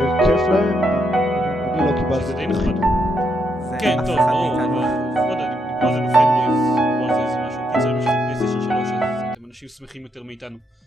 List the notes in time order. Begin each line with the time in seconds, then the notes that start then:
Already playing: E2 B4 F#5
0.19 F#4 G#4 D#5
0.51 F#3 G#3 E4
0.83 E5
1.13 B4 F#5
1.79 E2 B4 G#5
2.48 F#3 G#3 E4
2.82 A5
3.17 B4 F#5
3.85 B2 C#5 D#5 F#5
4.17 C#5 D#5 A5
4.52 B3 C#4 D#4
4.82 G#5
5.16 C#5 D#5 F#5
5.81 B2 C#5 D#5 F#5
6.14 C#5 D#5 A5
6.46 B3 C#4 D#4
6.77 G#5
7.09 C#5 D#5 F#5
7.74 B2 G#4 E5
8.06 E5 G#5
8.40 G#3 E4 F#4
8.70 F#5
9.02 E5